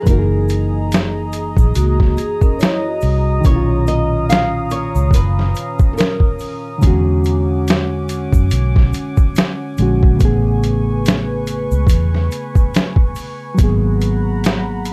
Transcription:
Already playing: G#4 A#5
0.02 F#2 E3 B4 D#5
0.06 F#1 A#3 D#4 A#4 D#6, kick, closed hi-hat, shaker
0.12 F#4
0.19 G#4
0.49 closed hi-hat, shaker
0.92 snare, closed hi-hat, shaker
1.33 closed hi-hat, shaker
1.57 A#1, kick, shaker
1.75 C#2 A#3 F#4, closed hi-hat, shaker
2.00 kick, snare
2.17 G#4, closed hi-hat, shaker
2.41 C#4 A#4, kick, shaker
2.58 E4 C#5, closed hi-hat, shaker
2.63 snare
2.83 F#4 D#5
3.01 C2, open hi-hat, shaker
3.41 A#2 D#3 C#4 F5, shaker
3.45 B1 C#4 C#5, kick, closed hi-hat
3.50 E4
3.56 F4
3.87 D#5, closed hi-hat, shaker
4.29 F5, snare, closed hi-hat, shaker
4.71 C#5, closed hi-hat, shaker
4.95 C#2, shaker
5.11 F#1 B4, kick, closed hi-hat, shaker
5.39 snare
5.55 closed hi-hat, shaker
5.79 kick, shaker
5.93 A4
5.97 A#4, snare, closed hi-hat, shaker
6.20 kick
6.39 open hi-hat, shaker
6.78 D3 G#3 F#5 G#5, shaker
6.82 E2 C#4 G#4 D6, kick, closed hi-hat
6.87 F#4
7.24 closed hi-hat, shaker
7.67 snare, closed hi-hat, shaker
8.09 closed hi-hat, shaker
8.33 F#2, kick, shaker
8.51 B1, closed hi-hat, shaker
8.76 kick, snare
8.93 closed hi-hat, shaker
9.17 kick, shaker
9.36 snare, closed hi-hat, shaker
9.77 A#1 D3 G#3 C#4, closed hi-hat, shaker
9.82 F#4
10.03 kick
10.16 C#3 A3, shaker
10.20 A1 B3 B4 C#6, kick, closed hi-hat
10.25 G#4
10.63 closed hi-hat, shaker
11.06 snare, closed hi-hat, shaker
11.47 closed hi-hat, shaker
11.71 C#2, shaker
11.87 E2, kick, closed hi-hat, shaker
12.15 snare
12.31 closed hi-hat, shaker
12.55 kick, shaker
12.74 snare, closed hi-hat, shaker
12.96 kick
13.15 open hi-hat, shaker
13.54 F#3 A#3 A#5, shaker
13.59 G#1 B3 F#5 B5, kick, closed hi-hat
13.64 G#4
14.01 closed hi-hat, shaker
14.44 snare, closed hi-hat, shaker
14.85 closed hi-hat, shaker

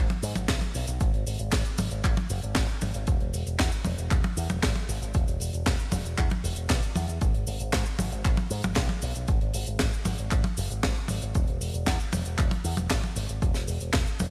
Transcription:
0.10 closed hi-hat, high tom
0.22 G#2, open hi-hat, cabasa
0.36 G#1, closed hi-hat, high tom, cabasa
0.48 B1, kick, snare, clap, closed hi-hat, cabasa
0.61 closed hi-hat, high tom
0.75 B1, open hi-hat, cabasa
0.87 B1, closed hi-hat, cabasa
1.00 G#1, kick, closed hi-hat, cabasa
1.13 G#1, closed hi-hat
1.26 G#1, open hi-hat, cabasa
1.39 G#1, closed hi-hat, cabasa
1.52 G#1, kick, snare, clap, closed hi-hat, cabasa
1.65 closed hi-hat, cabasa
1.78 G#1, open hi-hat, high tom, cabasa
1.91 G#1, closed hi-hat, cabasa
2.04 G#1, kick, clap, closed hi-hat, cabasa
2.17 closed hi-hat, high tom
2.30 F#1, open hi-hat, cabasa
2.42 G#1, closed hi-hat, cabasa
2.55 G#1, kick, snare, clap, closed hi-hat, cabasa
2.69 closed hi-hat
2.81 G#1, open hi-hat, high tom, cabasa
2.94 G#1, closed hi-hat, cabasa
3.07 E1, kick, closed hi-hat, cabasa
3.20 E1, closed hi-hat
3.33 E1, open hi-hat, cabasa
3.46 E1, closed hi-hat, cabasa
3.59 E2, kick, snare, clap, closed hi-hat, cabasa
3.72 closed hi-hat, cabasa
3.85 E1, open hi-hat, high tom, cabasa
3.98 E1, closed hi-hat, cabasa
4.11 E1, kick, clap, closed hi-hat, cabasa
4.24 closed hi-hat, high tom
4.37 E2, open hi-hat, cabasa
4.50 E1, closed hi-hat, high tom, cabasa
4.63 G#1, kick, snare, clap, closed hi-hat, cabasa
4.76 closed hi-hat, high tom
4.89 G#1, open hi-hat, cabasa
5.01 G#1, closed hi-hat, cabasa
5.14 E1, kick, closed hi-hat, cabasa
5.27 E1, closed hi-hat, cabasa
5.40 E1, open hi-hat, cabasa
5.53 E1, closed hi-hat, cabasa
5.66 E1, kick, snare, clap, closed hi-hat, cabasa
5.79 closed hi-hat, cabasa
5.91 E1, open hi-hat, high tom, cabasa
6.05 E1, closed hi-hat, cabasa
6.17 E2, kick, clap, closed hi-hat, cabasa
6.30 closed hi-hat, high tom
6.44 E1, open hi-hat, cabasa
6.56 E1, closed hi-hat, cabasa
6.69 B1, kick, snare, clap, closed hi-hat, cabasa
6.82 closed hi-hat, cabasa
6.95 E2, open hi-hat, high tom, cabasa
7.08 E2, closed hi-hat, cabasa
7.21 G#1, kick, closed hi-hat, cabasa
7.34 G#1, closed hi-hat
7.47 G#1, open hi-hat, cabasa
7.59 G#1, closed hi-hat, cabasa
7.73 G#2, kick, snare, clap, closed hi-hat, cabasa
7.86 closed hi-hat, cabasa
7.99 G#1, open hi-hat, high tom, cabasa
8.12 G#1, closed hi-hat, cabasa
8.25 G#1, kick, clap, closed hi-hat, cabasa
8.37 closed hi-hat, high tom
8.51 G#2, open hi-hat, cabasa
8.62 G#1, closed hi-hat, high tom, cabasa
8.75 B1, kick, snare, clap, closed hi-hat, cabasa
8.89 closed hi-hat, high tom
9.02 B1, open hi-hat, cabasa
9.15 B1, closed hi-hat, cabasa
9.28 G#1, kick, closed hi-hat, cabasa
9.41 G#1, closed hi-hat
9.54 G#1, open hi-hat, cabasa
9.66 G#1, closed hi-hat, cabasa
9.79 G#1, kick, snare, clap, closed hi-hat, cabasa
9.93 closed hi-hat, cabasa
10.05 G#1, open hi-hat, high tom, cabasa
10.18 G#1, closed hi-hat, cabasa
10.31 G#1, kick, clap, closed hi-hat, cabasa
10.44 closed hi-hat, high tom
10.57 F#1, open hi-hat, cabasa
10.70 G#1, closed hi-hat, cabasa
10.83 G#1, kick, snare, clap, closed hi-hat, cabasa
10.96 closed hi-hat
11.08 G#1, open hi-hat, high tom, cabasa
11.22 G#1, closed hi-hat, cabasa
11.35 E1, kick, closed hi-hat, cabasa
11.47 E1, closed hi-hat
11.61 E1, open hi-hat, cabasa
11.74 E1, closed hi-hat, cabasa
11.86 E2, kick, snare, clap, closed hi-hat, cabasa
11.99 closed hi-hat, cabasa
12.12 E1, open hi-hat, high tom, cabasa
12.25 E1, closed hi-hat, cabasa
12.38 E1, kick, clap, closed hi-hat, cabasa
12.51 closed hi-hat, high tom
12.64 E2, open hi-hat, cabasa
12.77 E1, closed hi-hat, high tom, cabasa
12.90 G#1, kick, snare, clap, closed hi-hat, cabasa
13.04 closed hi-hat, high tom
13.16 G#1, open hi-hat, cabasa
13.29 G#1, closed hi-hat, cabasa
13.42 E1, kick, closed hi-hat, cabasa
13.54 E1, snare, closed hi-hat, cabasa
13.67 E1, open hi-hat, cabasa
13.80 E1, closed hi-hat, cabasa
13.93 E1, kick, snare, clap, closed hi-hat, cabasa
14.06 closed hi-hat, cabasa
14.19 E1, open hi-hat, high tom, cabasa

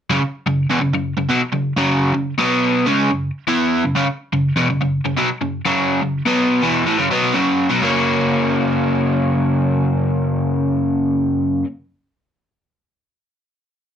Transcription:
0.10 F#2 C#3
0.21 muted overdriven electric guitar stroke
0.46 F#2 C#3
0.70 E2 B2
0.82 F#2 C#3
0.94 F#2 C#3
1.18 F#2 C#3
1.30 B2 F#3
1.41 muted overdriven electric guitar stroke
1.53 F#2 C#3
1.77 F#2 C#3 F#3
2.14 F#2 C#3
2.38 B2 F#3 B3
2.86 C#3 G#3 C#4
3.11 F#2 C#3
3.47 E3 B3 E4
3.84 F#2 C#3
3.95 F#2 C#3
4.08 muted overdriven electric guitar stroke
4.33 F#2 C#3
4.56 E2 B2
4.70 F#2 C#3
4.81 F#2 C#3
5.05 F#2 C#3
5.17 B2 F#3
5.29 muted overdriven electric guitar stroke
5.41 F#2 C#3
5.65 F#2 C#3 F#3
6.02 F#2 C#3
6.25 B2 F#3 B3
6.62 E2 B2 E3
6.86 A2 E3
6.98 F#2 C#3
7.10 B2 F#3 B3
7.34 F#2 C#3 F#3
7.70 B2 F#3
7.81 F#2 C#3 F#3 A#3 C#4

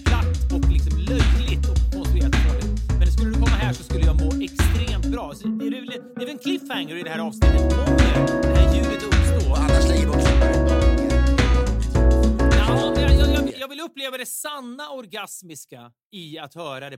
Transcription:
0.06 E2, kick, snare, clap, closed hi-hat
0.22 B3, closed hi-hat
0.34 B1, muted clean electric guitar stroke, closed hi-hat
0.50 C#4, closed hi-hat
0.63 C#2, kick, closed hi-hat
0.79 muted clean electric guitar stroke, closed hi-hat
0.91 G#3, closed hi-hat
1.07 C#2 C#4, closed hi-hat
1.19 B1, kick, snare, clap, closed hi-hat
1.35 B3, closed hi-hat
1.48 C#2, muted clean electric guitar stroke, closed hi-hat
1.63 B3, closed hi-hat
1.76 kick, closed hi-hat
1.92 C#4, closed hi-hat
2.04 B1, muted clean electric guitar stroke, closed hi-hat
2.20 C#4, closed hi-hat
2.32 B1, muted clean electric guitar stroke, kick, snare, clap, closed hi-hat
2.48 B3, closed hi-hat
2.61 A1 G#3, closed hi-hat
2.77 closed hi-hat
2.90 B1, kick, closed hi-hat
3.05 muted clean electric guitar stroke, closed hi-hat
3.18 A3, closed hi-hat
3.34 B1 C#4, closed hi-hat
3.46 B2, kick, snare, clap, closed hi-hat
3.62 B2 B3, closed hi-hat
3.74 muted clean electric guitar stroke, closed hi-hat
3.90 C#2 B3, closed hi-hat
4.03 C#2, muted clean electric guitar stroke, kick, closed hi-hat
4.19 C#4, closed hi-hat
4.31 C#4, closed hi-hat
4.48 closed hi-hat
4.59 E2, kick, snare, clap, closed hi-hat
4.75 B3, closed hi-hat
4.87 A1, muted clean electric guitar stroke, closed hi-hat
5.03 C#4, closed hi-hat
5.32 muted clean electric guitar stroke
5.44 A3
5.60 C#4
5.88 B3
6.01 muted clean electric guitar stroke
6.17 B3
6.45 C#4
6.57 muted clean electric guitar stroke
6.74 C#4
6.86 muted clean electric guitar stroke
7.02 B3
7.14 A3
7.42 C#2 C#3 E3 F#3 B3 C#4 D#4 E4 F#4 C#5 D#5, kick, closed hi-hat
7.58 muted clean electric guitar stroke, closed hi-hat
7.70 G#3 B3 B4, closed hi-hat
7.86 C#2 B3 C#4 D#4 E4 F#4 C#5, closed hi-hat
7.98 C#3 B3 B4, kick, snare, clap, closed hi-hat
8.14 C#3 B3 C#4 D#4 E4 F#4 C5 C#5, closed hi-hat
8.22 C#5
8.27 muted clean electric guitar stroke, closed hi-hat
8.43 C#2 B3 C#4 C#5, closed hi-hat
8.55 C#2 E4 E5, muted clean electric guitar stroke, kick, closed hi-hat
8.71 C#4, closed hi-hat
8.83 C#4 C#5, closed hi-hat
9.00 closed hi-hat
9.12 E2 C#4 C#5, kick, snare, clap, closed hi-hat
9.28 B3, closed hi-hat
9.40 B1, muted clean electric guitar stroke, closed hi-hat
9.56 C#4, closed hi-hat
9.68 C#2 B3 C#4 D#4 E4 F#4 C#5, kick, closed hi-hat
9.85 muted clean electric guitar stroke, closed hi-hat
9.97 G#3 B3 B4, closed hi-hat
10.12 C#2 B3 C#4 D#4 E4 F#4 C#5, closed hi-hat
10.25 B1 C#4 C#5, kick, snare, clap, closed hi-hat
10.41 B3 C#4 D#4 E4 F#4 C#5, closed hi-hat
10.53 C#2, muted clean electric guitar stroke, closed hi-hat
10.69 B3 B4, closed hi-hat
10.82 C#4 C#5, kick, closed hi-hat
10.98 C#4, closed hi-hat
11.10 B1 C#4 C#5, closed hi-hat
11.26 C#4, closed hi-hat
11.38 B1 B3 B4, muted clean electric guitar stroke, kick, snare, clap, closed hi-hat
11.54 B3, closed hi-hat
11.66 A1 G#3, closed hi-hat
11.82 closed hi-hat
11.95 B1 F#3 A3 B3 E4 F#4 A4 C#5, kick, closed hi-hat
12.11 muted clean electric guitar stroke, closed hi-hat
12.23 A3, closed hi-hat
12.39 B1 B3 C#4 E4 F#4 A4 C#5, closed hi-hat
12.51 kick, snare, clap, closed hi-hat
12.67 B2 B3 E4 F#4 A4 C#5, closed hi-hat
12.80 muted clean electric guitar stroke, closed hi-hat
12.95 C#2 B3, closed hi-hat
13.08 C#2, muted clean electric guitar stroke, kick, closed hi-hat
13.24 C#4, closed hi-hat
13.36 C#4, closed hi-hat

